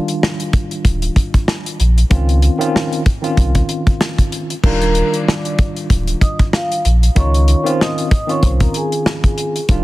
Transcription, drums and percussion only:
0.08 closed hi-hat medium
0.23 cross-stick medium
0.23 snare loud
0.40 closed hi-hat soft
0.53 kick loud
0.53 closed hi-hat medium
0.71 closed hi-hat soft
0.85 kick loud
0.85 closed hi-hat loud
1.02 closed hi-hat medium
1.16 kick loud
1.16 closed hi-hat medium
1.34 kick loud
1.34 closed hi-hat soft
1.48 cross-stick medium
1.48 snare loud
1.66 closed hi-hat medium
1.80 closed hi-hat medium
1.98 closed hi-hat medium
2.11 kick loud
2.11 closed hi-hat medium
2.29 closed hi-hat medium
2.42 closed hi-hat medium
2.61 closed hi-hat medium
2.76 cross-stick medium
2.76 snare loud
2.93 closed hi-hat soft
3.06 kick loud
3.06 closed hi-hat medium
3.24 closed hi-hat soft
3.37 kick loud
3.37 closed hi-hat medium
3.55 kick medium
3.55 closed hi-hat medium
3.69 closed hi-hat medium
3.87 kick loud
3.87 closed hi-hat soft
4.01 cross-stick loud
4.01 snare loud
4.18 kick medium
4.18 closed hi-hat medium
4.32 closed hi-hat medium
4.50 closed hi-hat medium
4.64 kick loud
4.64 crash medium
4.82 closed hi-hat medium
4.95 closed hi-hat medium
5.14 closed hi-hat medium
5.28 cross-stick medium
5.28 snare loud
5.45 closed hi-hat medium
5.59 kick loud
5.59 closed hi-hat medium
5.76 closed hi-hat soft
5.90 kick loud
5.90 closed hi-hat loud
6.07 closed hi-hat medium
6.21 kick loud
6.21 closed hi-hat medium
6.39 kick loud
6.39 closed hi-hat soft
6.53 cross-stick medium
6.53 snare loud
6.72 closed hi-hat medium
6.85 closed hi-hat medium
7.03 closed hi-hat medium
7.16 kick loud
7.16 closed hi-hat medium
7.34 closed hi-hat medium
7.48 closed hi-hat medium
7.67 closed hi-hat medium
7.81 cross-stick medium
7.81 snare loud
7.98 closed hi-hat soft
8.11 kick loud
8.11 closed hi-hat medium
8.29 closed hi-hat soft
8.43 kick loud
8.43 closed hi-hat loud
8.60 kick medium
8.60 closed hi-hat medium
8.74 closed hi-hat medium
8.92 closed hi-hat medium
9.06 cross-stick loud
9.06 snare loud
9.24 kick medium
9.24 closed hi-hat medium
9.38 closed hi-hat medium
9.56 closed hi-hat medium
9.69 kick loud
9.69 closed hi-hat medium

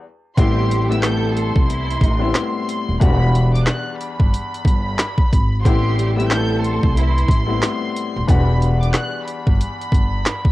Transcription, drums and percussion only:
0.38 kick loud
0.38 closed hi-hat medium
0.71 closed hi-hat medium
0.92 closed hi-hat medium
1.03 snare loud
1.03 clap loud
1.03 closed hi-hat medium
1.37 closed hi-hat medium
1.56 kick loud
1.70 closed hi-hat loud
1.90 closed hi-hat medium
2.01 kick loud
2.01 closed hi-hat medium
2.35 snare loud
2.35 clap loud
2.35 closed hi-hat loud
2.69 closed hi-hat medium
3.01 kick loud
3.01 closed hi-hat medium
3.35 closed hi-hat medium
3.55 closed hi-hat medium
3.67 snare loud
3.67 clap loud
3.67 closed hi-hat medium
4.01 closed hi-hat medium
4.20 kick loud
4.34 closed hi-hat loud
4.54 closed hi-hat medium
4.65 kick loud
4.65 closed hi-hat medium
4.99 snare loud
4.99 clap loud
4.99 closed hi-hat loud
5.18 kick loud
5.33 kick loud
5.33 closed hi-hat medium
5.65 kick loud
5.65 closed hi-hat medium
5.99 closed hi-hat medium
6.20 closed hi-hat medium
6.31 snare loud
6.31 clap medium
6.31 closed hi-hat medium
6.65 closed hi-hat medium
6.83 kick loud
6.97 closed hi-hat loud
7.18 closed hi-hat medium
7.29 kick medium
7.29 closed hi-hat medium
7.62 snare loud
7.62 clap loud
7.62 closed hi-hat loud
7.96 closed hi-hat medium
8.29 kick loud
8.29 closed hi-hat medium
8.62 closed hi-hat medium
8.83 closed hi-hat medium
8.94 snare loud
8.94 clap loud
8.94 closed hi-hat medium
9.28 closed hi-hat medium
9.47 kick loud
9.61 closed hi-hat loud
9.81 closed hi-hat medium
9.92 kick medium
9.92 closed hi-hat medium
10.26 snare loud
10.26 clap loud
10.26 closed hi-hat loud
10.45 kick medium

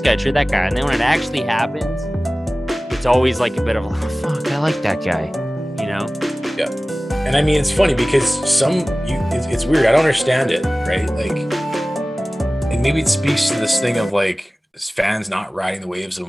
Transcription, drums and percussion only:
0.05 closed hi-hat medium
0.49 closed hi-hat medium
0.71 closed hi-hat soft
0.76 closed hi-hat medium
0.82 closed hi-hat medium
0.87 closed hi-hat medium
0.93 snare loud
0.93 closed hi-hat medium
1.15 snare loud
1.15 closed hi-hat medium
1.37 closed hi-hat medium
1.59 closed hi-hat medium
1.81 closed hi-hat medium
2.25 closed hi-hat medium
2.47 closed hi-hat medium
2.69 snare loud
2.69 closed hi-hat medium
2.91 snare medium
3.13 closed hi-hat medium
3.35 open hi-hat medium
3.57 closed hi-hat medium
4.02 closed hi-hat medium
4.24 closed hi-hat soft
4.29 closed hi-hat medium
4.35 closed hi-hat medium
4.40 closed hi-hat medium
4.46 snare loud
4.46 closed hi-hat medium
4.68 snare medium
4.68 closed hi-hat medium
4.90 closed hi-hat medium
5.12 closed hi-hat medium
5.34 closed hi-hat medium
5.78 closed hi-hat medium
6.00 closed hi-hat medium
6.08 closed hi-hat medium
6.15 closed hi-hat medium
6.22 snare loud
6.22 closed hi-hat medium
6.30 closed hi-hat medium
6.37 closed hi-hat medium
6.44 snare loud
6.66 closed hi-hat medium
6.72 closed hi-hat medium
6.77 closed hi-hat medium
6.83 closed hi-hat soft
6.88 open hi-hat medium
7.10 closed hi-hat medium
7.32 closed hi-hat medium
7.55 closed hi-hat medium
7.77 closed hi-hat medium
7.99 snare loud
7.99 closed hi-hat medium
8.21 snare loud
8.21 closed hi-hat medium
8.43 closed hi-hat medium
8.65 closed hi-hat soft
8.72 closed hi-hat medium
8.80 closed hi-hat medium
8.87 closed hi-hat medium
9.09 closed hi-hat medium
9.31 closed hi-hat medium
9.53 closed hi-hat medium
9.75 snare loud
9.75 closed hi-hat medium
9.97 snare medium
9.97 closed hi-hat medium
10.19 closed hi-hat medium
10.41 closed hi-hat soft
10.41 open hi-hat medium
10.49 closed hi-hat medium
10.56 closed hi-hat medium
10.63 closed hi-hat medium
10.85 closed hi-hat medium
11.07 closed hi-hat medium
11.30 closed hi-hat medium
11.52 snare loud
11.52 closed hi-hat medium
11.74 snare loud
11.74 closed hi-hat medium
11.96 closed hi-hat medium
12.18 closed hi-hat soft
12.25 closed hi-hat medium
12.33 closed hi-hat medium
12.40 closed hi-hat medium
12.62 closed hi-hat medium
12.84 closed hi-hat medium
13.06 closed hi-hat medium
13.28 snare loud
13.28 closed hi-hat medium
13.50 snare loud
13.50 closed hi-hat medium
13.58 closed hi-hat medium
13.65 closed hi-hat medium
13.72 closed hi-hat medium
13.80 closed hi-hat medium
13.87 closed hi-hat medium
13.94 open hi-hat medium

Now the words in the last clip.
guy, trade that guy, and then when it actually happens, it's always like a bit of oh, fuck. I like that guy, you know. Yeah, and I mean it's funny because some you it's, it's weird. I don't understand it, right? Like, and maybe it speaks to this thing of like fans not riding the waves of